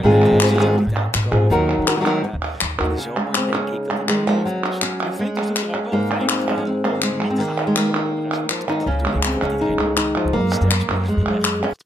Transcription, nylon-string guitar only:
0.03 0.39 D#3 loud
0.03 0.40 G#3 medium
0.03 0.40 C4 medium
0.03 0.40 F4 medium
0.03 0.39 G#4 medium
0.40 0.49 C4 medium
0.40 0.49 F4 medium
0.40 0.50 G#4 medium
0.50 0.53 G#3 soft
0.50 0.54 C4 medium
0.50 0.54 F4 medium
0.50 0.54 G#4 medium
0.54 0.58 G#3 medium
0.54 0.58 C4 medium
0.54 0.59 F4 medium
0.54 0.59 G#4 medium
0.59 0.76 D#3 medium
0.59 0.77 G#3 medium
0.59 0.77 C4 medium
0.59 0.77 F4 medium
0.59 0.77 G#4 medium
0.77 muted nylon-string guitar stroke medium
1.31 1.51 C4 soft
1.31 1.50 F4 soft
1.31 1.50 G#4 medium
1.50 1.86 D#3 medium
1.50 1.87 F#3 medium
1.50 1.87 D#4 medium
1.50 1.87 F#4 medium
1.50 1.86 A#4 loud
1.88 1.96 D#4 medium
1.88 1.96 F#4 medium
1.88 1.96 A#4 medium
1.96 2.00 F#3 soft
1.96 2.00 D#4 medium
1.96 2.00 F#4 medium
1.96 2.01 A#4 medium
2.01 2.05 F#3 medium
2.01 2.05 D#4 medium
2.01 2.05 F#4 medium
2.01 2.05 A#4 medium
2.05 2.22 D#3 medium
2.05 2.23 F#3 medium
2.05 2.23 D#4 medium
2.05 2.23 F#4 medium
2.05 2.23 A#4 medium
2.23 muted nylon-string guitar stroke medium
2.79 3.00 D#4 soft
2.79 2.98 F#4 soft
2.79 2.97 A#4 medium
2.97 4.08 C#3 medium
2.97 3.36 C#4 loud
3.16 3.90 G#3 medium
3.36 3.54 C4 loud
3.54 4.09 C#4 loud
3.72 4.46 D#4 medium
3.90 4.08 G#3 soft
4.08 4.27 D#3 medium
4.08 4.27 G#3 medium
4.27 4.45 F3 medium
4.27 4.45 A#3 medium
4.45 5.19 F#3 medium
4.45 4.82 C4 loud
4.82 5.56 C#4 medium
5.19 5.93 G#3 medium
5.74 5.90 C#4 medium
5.92 7.39 G#2 medium
5.92 6.47 A#3 loud
6.21 6.57 C4 medium
6.29 6.93 D#4 loud
6.48 6.84 G#3 soft
6.58 6.67 C#4 loud
6.67 7.21 C4 loud
6.85 7.02 A#3 medium
7.03 7.40 G#3 medium
7.30 7.40 C4 medium
7.38 8.49 D#3 medium
7.38 7.66 A#3 loud
7.67 7.77 G#3 medium
7.77 8.87 A#3 medium
8.50 8.67 F3 soft
8.67 8.86 D#3 medium
8.67 8.87 D#4 loud
8.86 9.96 C#3 medium
8.86 9.24 C#4 loud
9.05 9.79 G#3 medium
9.25 9.43 C4 medium
9.43 9.98 C#4 medium
9.61 9.96 D#4 medium
9.79 10.33 G#3 soft
9.97 10.15 D#3 medium
9.97 10.34 D#4 loud
10.16 10.34 F3 medium
10.33 10.70 A#3 loud
10.52 11.62 C#4 medium
10.71 11.08 A#3 medium
11.08 11.74 G#3 medium
11.63 11.74 C#4 loud

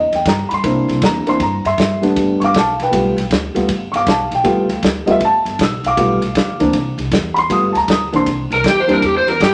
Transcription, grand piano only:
0.00 0.13 D#5 medium
0.15 0.27 G5 medium
0.28 0.51 A#5 medium
0.49 0.51 B5 medium
0.54 1.02 C6 medium
0.64 1.22 A#3 medium
0.64 1.22 C4 medium
0.64 1.22 D4 medium
0.64 1.23 E4 medium
1.05 1.27 A#5 medium
1.27 1.39 A#3 medium
1.27 1.39 C4 medium
1.27 1.39 D4 medium
1.27 1.39 E4 medium
1.27 1.41 C6 medium
1.42 1.65 A#5 medium
1.66 2.01 E5 medium
1.66 2.03 C6 medium
2.01 2.51 G3 medium
2.01 2.51 A3 medium
2.01 2.52 B3 medium
2.01 2.52 D4 medium
2.40 2.42 C#6 medium
2.44 2.55 F5 medium
2.44 2.56 D6 loud
2.57 2.79 F5 medium
2.57 2.80 A5 medium
2.82 3.16 B4 medium
2.82 3.18 G5 medium
2.91 3.14 G3 medium
2.91 3.14 A3 medium
2.91 3.15 B3 medium
2.91 3.15 F4 medium
3.54 3.67 G3 medium
3.54 3.67 A3 medium
3.54 3.67 B3 medium
3.54 3.68 F4 medium
3.92 4.07 F5 medium
3.92 3.93 C#6 medium
3.96 4.08 D6 loud
4.09 4.31 F5 medium
4.09 4.32 A5 medium
4.35 4.70 G5 loud
4.44 4.67 G3 medium
4.44 4.67 A3 medium
4.44 4.67 B3 medium
4.44 4.67 F4 medium
5.06 5.19 G3 medium
5.06 5.19 A3 medium
5.06 5.19 B3 medium
5.06 5.20 F4 medium
5.06 5.08 D#5 medium
5.11 5.22 E5 medium
5.25 5.60 A5 loud
5.62 5.85 E6 medium
5.86 6.71 F5 medium
5.86 6.97 D6 loud
5.97 6.19 G3 medium
5.97 6.19 A3 medium
5.97 6.20 B3 medium
5.97 6.20 F4 medium
6.59 6.72 E3 medium
6.59 6.72 A#3 medium
6.59 6.72 C4 medium
6.59 6.72 D4 medium
7.34 7.36 B5 medium
7.38 7.50 C6 loud
7.49 7.72 G3 medium
7.49 7.72 A3 medium
7.49 7.72 B3 medium
7.49 7.72 F4 medium
7.49 7.75 D#6 medium
7.72 7.74 A5 medium
7.77 7.89 A#5 loud
7.91 8.13 D#6 medium
8.12 8.25 E3 medium
8.12 8.25 A#3 medium
8.12 8.25 C4 medium
8.12 8.25 D4 medium
8.12 8.27 C6 medium
8.87 9.00 G3 medium
8.87 9.00 A#3 medium
8.87 9.01 C4 medium
8.87 9.00 D4 medium
8.87 9.01 E4 medium

